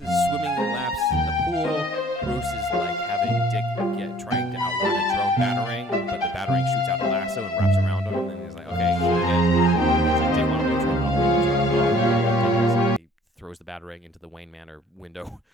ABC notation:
X:1
M:4/4
L:1/16
Q:1/4=111
K:Fm
V:1 name="Violin section"
f3 a b3 a g3 f e2 c2 | f12- f2 z2 | g2 =b2 =a2 g2 f2 =d2 =e f g2 | f4 =e8 z4 |
f3 a b3 a g3 f e2 c2 | f12- f2 z2 |]
V:2 name="Violin section"
z4 [Ac]4 z4 [Gc]4 | z4 [Ad]4 z4 [Gd]4 | z4 [G=d]4 z4 [Gd]4 | z4 [Gc]4 z4 [Gc]4 |
z2 [Ac]4 [Ac]2 [Gc]2 [Gc]4 [Gc]2 | z2 [Ad]4 [Ad]2 [Gd]2 [Gd]4 [Gd]2 |]
V:3 name="Viola section"
z4 [A,C]4 z4 [E,C]4 | z4 [F,F]4 z4 [G,F]4 | z4 [G,F]4 z4 [G,F]4 | z4 [G,C]4 z4 [G,C]4 |
z2 [F,C]4 [F,C]2 [E,C]2 [E,C]4 [E,C]2 | z2 [F,F]4 [F,F]2 [G,F]2 [G,F]4 [G,F]2 |]
V:4 name="Cello section" clef=bass
F,,4 z4 E,,4 z4 | D,,4 z4 B,,4 z4 | =B,,4 z4 B,,4 z4 | C,4 z4 G,,4 z4 |
F,,4 F,,4 E,,4 E,,4 | D,,4 D,,4 B,,4 B,,4 |]